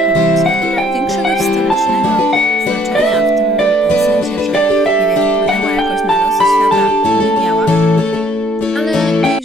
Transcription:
0.00 0.14 G3 medium
0.00 0.15 C4 soft
0.00 0.15 E4 medium
0.00 0.15 C5 medium
0.00 0.46 E5 medium
0.15 0.46 C3 medium
0.15 0.46 E3 medium
0.15 0.45 G3 medium
0.15 0.47 C4 medium
0.15 0.47 E4 medium
0.15 0.47 C5 medium
0.46 0.62 G3 medium
0.46 0.62 C4 medium
0.46 0.61 E4 medium
0.46 0.60 C5 medium
0.46 0.78 F#5 medium
0.62 1.07 G3 soft
0.62 1.08 C4 soft
0.62 1.09 E4 soft
0.62 1.08 C5 medium
0.78 1.21 G5 medium
1.08 1.39 G3 medium
1.08 1.39 C4 medium
1.08 1.39 E4 medium
1.08 1.40 C5 medium
1.25 1.70 G5 medium
1.39 1.71 C3 medium
1.39 1.71 E3 medium
1.39 1.70 G3 medium
1.39 1.71 C4 medium
1.39 1.71 E4 medium
1.39 1.71 C5 medium
1.70 1.87 G3 medium
1.70 1.87 C4 medium
1.70 1.87 E4 medium
1.70 1.85 C5 medium
1.70 2.33 A5 medium
1.87 2.03 G3 soft
1.87 2.03 C4 soft
1.87 2.03 E4 medium
1.87 2.02 C5 medium
2.03 2.18 B2 medium
2.03 2.18 F#3 medium
2.03 2.19 A3 medium
2.03 2.19 D4 medium
2.03 2.18 F#4 medium
2.03 2.18 B4 medium
2.19 2.34 A3 soft
2.19 2.34 D4 soft
2.19 2.34 F#4 soft
2.19 2.34 B4 medium
2.33 2.65 A3 medium
2.33 2.65 D4 medium
2.33 2.66 F#4 medium
2.33 2.98 F#5 medium
2.37 2.66 B4 medium
2.65 2.96 B2 medium
2.65 2.97 F#3 medium
2.65 2.97 A3 medium
2.65 2.97 D4 medium
2.65 2.97 F#4 medium
2.65 2.97 B4 medium
2.95 3.13 A3 medium
2.95 3.13 D4 medium
2.95 3.59 E5 loud
3.00 3.13 F#4 medium
3.00 3.12 B4 medium
3.13 3.57 A3 soft
3.13 3.58 D4 soft
3.13 3.59 F#4 soft
3.13 3.59 B4 soft
3.59 3.89 A3 medium
3.59 3.90 D4 medium
3.59 3.90 F#4 medium
3.59 3.90 B4 medium
3.59 4.17 D5 medium
3.90 4.21 B2 medium
3.90 4.21 F#3 medium
3.90 4.20 A3 medium
3.90 4.21 D4 medium
3.90 4.21 F#4 medium
3.90 4.22 B4 medium
4.21 4.37 A3 medium
4.21 4.37 D4 medium
4.21 4.37 F#4 medium
4.21 4.36 B4 medium
4.38 4.53 A3 soft
4.38 4.53 D4 soft
4.38 4.53 F#4 soft
4.38 4.53 B4 medium
4.53 4.68 G3 medium
4.53 4.69 D4 medium
4.53 4.69 G4 medium
4.53 4.68 A4 medium
4.53 4.85 D5 medium
4.69 4.84 D4 soft
4.69 4.84 G4 soft
4.69 4.84 A4 medium
4.85 5.15 G3 medium
4.85 5.15 D4 medium
4.85 5.15 G4 medium
4.85 5.16 A4 medium
4.85 5.49 E5 medium
5.16 5.45 G3 medium
5.16 5.46 D4 medium
5.16 5.46 G4 medium
5.16 5.47 A4 medium
5.46 5.62 G3 medium
5.46 5.62 D4 medium
5.46 5.61 G4 medium
5.46 5.60 A4 medium
5.46 5.78 F#5 loud
5.61 6.08 D4 soft
5.61 6.09 G4 soft
5.61 6.09 A4 medium
5.79 6.09 G5 loud
6.08 6.39 G3 medium
6.08 6.39 D4 medium
6.08 6.39 G4 medium
6.08 6.40 A4 medium
6.08 6.38 A5 loud
6.40 6.71 G3 medium
6.40 6.71 D4 medium
6.40 6.71 G4 medium
6.40 6.72 A4 loud
6.40 6.71 B5 loud
6.71 6.88 G3 medium
6.71 6.88 D4 medium
6.71 6.88 G4 medium
6.71 6.86 A4 medium
6.71 8.88 A5 medium
6.88 7.04 D4 soft
6.88 7.04 G4 soft
6.88 7.03 A4 medium
7.04 7.19 A2 medium
7.04 7.20 E3 medium
7.04 7.20 A3 medium
7.04 7.20 C#4 medium
7.04 7.20 E4 medium
7.04 7.19 A4 medium
7.20 7.35 A3 soft
7.20 7.35 C#4 soft
7.20 7.35 E4 medium
7.20 7.35 A4 medium
7.36 7.66 A3 medium
7.36 7.66 C#4 medium
7.36 7.66 E4 medium
7.36 7.67 A4 medium
7.67 7.98 A2 medium
7.67 7.98 E3 loud
7.67 7.96 A3 medium
7.67 7.97 C#4 medium
7.67 7.97 E4 loud
7.67 7.98 A4 medium
7.97 8.13 A3 medium
7.97 8.13 C#4 medium
7.97 8.12 E4 medium
7.97 8.12 A4 medium
8.13 8.60 A3 soft
8.13 8.61 C#4 soft
8.13 8.60 E4 soft
8.13 8.60 A4 medium
8.61 8.92 A3 medium
8.61 8.92 C#4 medium
8.61 8.93 E4 medium
8.61 8.93 A4 medium
8.93 9.24 A2 medium
8.93 9.24 E3 loud
8.93 9.23 A3 loud
8.93 9.23 C#4 medium
8.93 9.24 E4 medium
8.93 9.25 A4 loud
9.24 9.39 A3 medium
9.24 9.39 C#4 medium
9.24 9.39 E4 medium
9.24 9.39 A4 medium
9.24 9.39 G5 medium

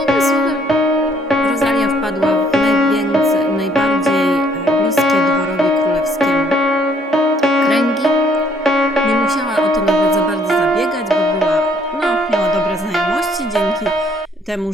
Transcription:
0.08 4.95 D#2 medium
0.08 0.45 C#4 medium
0.70 1.06 D#4 medium
1.31 1.49 C#4 medium
1.61 1.98 C#4 medium
2.23 2.41 D#4 medium
2.54 2.90 C#4 medium
3.14 3.51 D#4 medium
3.76 3.94 C#4 medium
4.06 4.43 C#4 medium
4.67 4.86 D#4 medium
4.97 9.85 C#2 medium
4.97 5.34 C#4 medium
5.59 5.96 D#4 medium
6.21 6.39 C#4 medium
6.51 6.88 C#4 medium
7.13 7.31 D#4 medium
7.43 7.80 C#4 medium
8.04 8.41 D#4 medium
8.66 8.84 C#4 medium
8.96 9.33 C#4 medium
9.57 9.76 D#4 medium
9.88 12.33 G#1 medium
9.88 10.25 D#4 loud
10.50 10.86 F4 medium
11.11 11.29 D#4 medium
11.41 11.78 D#4 medium
12.02 12.21 F4 medium
12.33 12.69 D#4 medium
12.94 13.31 F4 medium
13.55 13.74 D#4 medium
13.86 14.23 D#4 medium

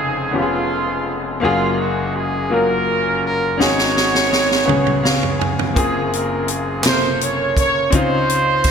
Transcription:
0.00 0.30 F1 medium
0.00 0.30 F2 medium
0.00 0.35 C#3 medium
0.00 0.31 C4 medium
0.00 0.31 C#4 medium
0.00 0.35 D#4 medium
0.00 0.35 F4 medium
0.00 0.35 G#4 medium
0.00 0.35 C5 medium
0.31 1.38 F1 medium
0.31 1.38 F2 medium
0.31 1.12 B3 medium
0.31 1.12 C#4 medium
0.31 1.13 F4 medium
0.31 1.16 F4 medium
0.35 1.39 G#3 medium
0.35 1.39 B3 medium
0.35 0.41 G4 medium
0.42 1.17 G#4 medium
1.40 3.56 F#1 medium
1.40 3.55 F#2 medium
1.40 2.22 F#3 medium
1.40 2.48 G#3 medium
1.40 2.20 A#3 medium
1.40 1.77 F4 medium
1.40 2.21 F5 medium
1.44 2.48 A#3 medium
1.44 2.23 G#4 medium
1.79 2.15 F#4 medium
2.16 2.51 G#4 medium
2.50 3.31 F#3 medium
2.50 3.29 A#3 medium
2.50 3.56 C#4 medium
2.50 3.30 F4 medium
2.50 3.56 F4 medium
2.50 3.24 A#4 medium
2.50 3.31 A#4 medium
3.26 3.58 A#4 medium
3.57 4.64 G#1 medium
3.57 4.64 G#2 medium
3.57 4.38 C#4 medium
3.57 4.38 D#4 medium
3.57 4.39 F#4 medium
3.57 5.37 F#4 medium
3.57 snare medium
3.62 4.40 G#4 medium
3.62 5.41 C#5 loud
3.78 snare soft
3.97 snare medium
4.15 snare medium
4.33 snare medium
4.51 snare medium
4.65 5.72 C#2 medium
4.65 5.72 C#3 medium
4.65 5.46 B3 medium
4.65 5.47 C#4 medium
4.65 5.47 G#4 medium
4.65 mid tom medium
4.87 mid tom medium
5.03 5.37 F5 medium
5.03 snare medium
5.23 floor tom medium
5.39 5.73 G#5 medium
5.39 floor tom medium
5.59 floor tom medium
5.74 7.89 F#1 medium
5.74 7.89 F#2 medium
5.74 6.54 A#3 medium
5.74 6.55 C4 medium
5.74 6.81 C4 medium
5.74 6.56 F4 medium
5.74 6.81 F4 medium
5.74 6.11 G#4 medium
5.74 6.56 G#4 medium
5.74 kick medium
5.74 closed hi-hat medium
6.13 6.49 A#4 medium
6.13 closed hi-hat soft
6.48 6.86 G#4 medium
6.48 closed hi-hat medium
6.82 7.63 C3 medium
6.82 7.62 A#3 medium
6.82 7.64 F4 medium
6.82 clap medium
6.82 closed hi-hat medium
6.86 6.92 A4 medium
6.86 7.20 C5 medium
6.86 snare loud
6.92 7.67 A#4 medium
7.21 7.58 C#5 medium
7.21 closed hi-hat medium
7.57 7.92 C#5 loud
7.57 kick medium
7.57 closed hi-hat medium
7.90 8.70 C#2 medium
7.90 8.70 C#3 medium
7.90 8.70 C4 medium
7.90 8.70 C#4 medium
7.90 8.70 D#4 medium
7.90 8.70 F4 medium
7.90 kick medium
7.90 closed hi-hat medium
7.95 8.70 F4 medium
7.95 8.70 C5 loud
8.30 closed hi-hat soft
8.64 kick medium
8.64 snare soft
8.64 closed hi-hat medium

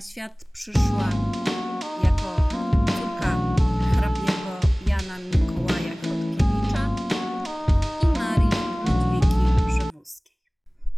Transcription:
0.74 1.26 G#1 medium
0.74 1.78 F#3 medium
0.74 1.78 A#3 medium
0.74 1.79 B3 medium
0.74 1.80 C#4 medium
0.74 1.08 G#4 medium
0.74 kick loud
0.74 ride medium
0.98 snare soft
1.06 1.12 E4 medium
1.11 1.48 F4 medium
1.11 ride soft
1.33 ride soft
1.46 1.84 F#4 medium
1.46 snare medium
1.46 hi-hat pedal soft
1.46 ride medium
1.81 2.55 D#4 medium
1.81 ride medium
2.03 2.15 F#1 medium
2.03 kick medium
2.03 ride soft
2.18 ride medium
2.38 kick medium
2.50 3.06 F#3 medium
2.50 3.07 A#3 medium
2.50 3.07 B3 medium
2.50 3.08 C#4 medium
2.50 3.26 F4 medium
2.50 ride medium
2.73 2.85 G#1 medium
2.73 kick medium
2.87 snare medium
2.87 hi-hat pedal soft
2.87 ride medium
3.19 3.53 B1 medium
3.19 4.36 E3 medium
3.19 4.36 A3 medium
3.19 4.37 C#4 medium
3.19 4.37 D4 medium
3.19 ride medium
3.25 3.59 F#4 medium
3.57 4.08 B1 medium
3.57 4.60 A4 loud
3.57 kick loud
3.57 ride medium
3.81 snare soft
3.92 kick medium
3.92 ride soft
4.15 ride soft
4.27 snare loud
4.27 hi-hat pedal soft
4.27 ride medium
4.62 kick medium
4.62 ride medium
4.86 4.97 D2 medium
4.86 ride soft
4.99 ride medium
5.31 5.88 E3 medium
5.31 5.89 A3 medium
5.31 5.89 C#4 medium
5.31 kick medium
5.31 ride medium
5.35 5.43 D#4 medium
5.41 5.93 E4 medium
5.56 5.68 B1 medium
5.68 snare loud
5.68 hi-hat pedal soft
5.68 ride medium
6.02 6.32 E3 medium
6.02 6.32 A3 medium
6.02 6.33 C#4 medium
6.02 6.33 E4 medium
6.02 ride medium
6.37 6.90 G#1 loud
6.37 7.42 F#3 medium
6.37 7.43 A#3 medium
6.37 7.43 B3 medium
6.37 7.44 C#4 medium
6.37 6.76 G#4 medium
6.37 kick loud
6.37 ride medium
6.63 snare soft
6.75 7.12 F4 medium
6.75 ride soft
6.97 ride soft
7.10 7.47 F#4 medium
7.10 snare medium
7.10 hi-hat pedal soft
7.10 ride medium
7.45 8.17 D#4 medium
7.45 ride soft
7.68 7.80 F#1 medium
7.68 kick medium
7.68 ride soft
7.82 ride medium
8.03 kick medium
8.13 8.70 F#3 medium
8.13 8.71 A#3 medium
8.13 8.72 B3 medium
8.13 8.72 D#4 medium
8.13 8.87 F4 medium
8.13 ride medium
8.37 8.49 G#1 medium
8.37 kick medium
8.51 snare loud
8.51 hi-hat pedal soft
8.51 ride medium
8.84 9.18 B1 medium
8.84 9.90 E3 medium
8.84 9.90 A3 medium
8.84 9.90 C#4 medium
8.84 9.90 D4 medium
8.84 9.20 F#4 medium
8.84 ride medium
9.21 9.73 B1 medium
9.21 9.90 A4 medium
9.21 kick loud
9.21 ride medium
9.45 snare soft
9.57 kick medium
9.57 ride soft
9.80 ride soft

